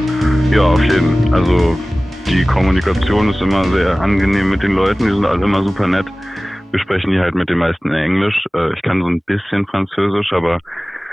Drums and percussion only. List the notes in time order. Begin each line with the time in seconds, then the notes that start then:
0.08 ride
0.21 kick, ride
0.43 snare
0.76 ride
0.90 snare, hi-hat pedal, ride
1.23 kick
1.44 kick, ride
1.57 kick, ride
1.92 kick
2.12 ride
2.25 snare, hi-hat pedal, ride
2.46 kick, snare
2.61 kick, snare
2.81 ride
2.95 kick, ride
3.17 snare
3.51 ride
3.64 snare, hi-hat pedal, ride
3.97 kick
4.18 kick, ride
4.33 ride
4.52 kick
4.86 ride
4.99 snare, hi-hat pedal, ride
5.34 kick
5.54 ride
5.68 ride
5.90 snare
6.22 ride
6.36 snare, hi-hat pedal, ride
6.90 kick, ride
7.04 kick, ride
7.38 kick
7.59 ride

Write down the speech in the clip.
ja, auf jeden. Also die Kommunikation ist immer sehr angenehm mit den Leuten. Die sind alle immer super nett. Wir sprechen hier halt mit den meisten Englisch. Äh, ich kann so ein bisschen Französisch, aber